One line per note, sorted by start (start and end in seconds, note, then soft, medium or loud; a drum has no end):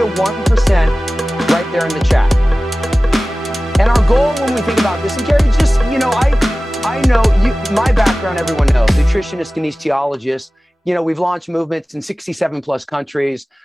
0.00 8.85 E2 medium
0.00 8.85 E3 medium
0.00 8.85 G4 medium
0.00 2.29 B4 medium
0.16 closed hi-hat soft
0.26 closed hi-hat medium
0.46 kick loud
0.46 closed hi-hat medium
0.57 cross-stick medium
0.67 kick loud
0.67 closed hi-hat medium
0.87 cross-stick soft
1.08 closed hi-hat medium
1.19 cross-stick medium
1.19 closed hi-hat soft
1.28 closed hi-hat medium
1.40 cross-stick soft
1.40 snare soft
1.49 snare loud
1.49 closed hi-hat medium
1.81 closed hi-hat soft
1.90 closed hi-hat medium
2.01 kick medium
2.11 kick loud
2.11 closed hi-hat soft
2.31 8.87 E5 medium
2.31 kick loud
2.31 closed hi-hat medium
2.52 cross-stick soft
2.72 closed hi-hat medium
2.83 cross-stick soft
2.83 closed hi-hat soft
2.93 kick medium
2.93 closed hi-hat soft
3.04 cross-stick soft
3.13 snare loud
3.13 closed hi-hat medium
3.45 closed hi-hat soft
3.54 closed hi-hat medium
3.75 kick loud
3.75 closed hi-hat medium
3.86 cross-stick medium
3.95 kick loud
3.95 closed hi-hat medium
4.16 cross-stick soft
4.37 closed hi-hat medium
4.48 cross-stick medium
4.48 closed hi-hat medium
4.57 closed hi-hat soft
4.68 cross-stick medium
4.68 snare soft
4.78 snare loud
4.78 closed hi-hat medium
5.09 closed hi-hat soft
5.19 closed hi-hat medium
5.30 kick medium
5.39 kick loud
5.39 closed hi-hat soft
5.60 kick loud
5.60 closed hi-hat medium
5.80 cross-stick medium
6.01 closed hi-hat medium
6.12 cross-stick medium
6.12 closed hi-hat medium
6.21 kick medium
6.21 closed hi-hat medium
6.33 cross-stick medium
6.42 snare loud
6.42 closed hi-hat medium
6.74 closed hi-hat soft
6.83 closed hi-hat medium
7.04 kick loud
7.04 closed hi-hat medium
7.15 cross-stick medium
7.24 kick loud
7.24 closed hi-hat medium
7.45 cross-stick medium
7.65 closed hi-hat medium
7.76 cross-stick medium
7.76 closed hi-hat medium
7.86 kick medium
7.86 closed hi-hat medium
7.97 cross-stick medium
7.97 snare soft
8.06 snare loud
8.06 closed hi-hat medium
8.38 closed hi-hat soft
8.48 closed hi-hat medium
8.59 kick medium
8.68 kick loud
8.68 closed hi-hat medium
8.89 9.08 E3 medium
8.89 9.08 E4 medium
8.89 9.08 G4 medium
8.89 9.08 B4 medium
8.89 kick loud
8.89 snare loud
8.89 open hi-hat medium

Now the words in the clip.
a 1% right there in the chat. And our goal when we think about this, and Carrie, just, you know, I I know you my background, everyone knows, nutritionist, kinesiologist. You know, we've launched movements in 67 plus countries.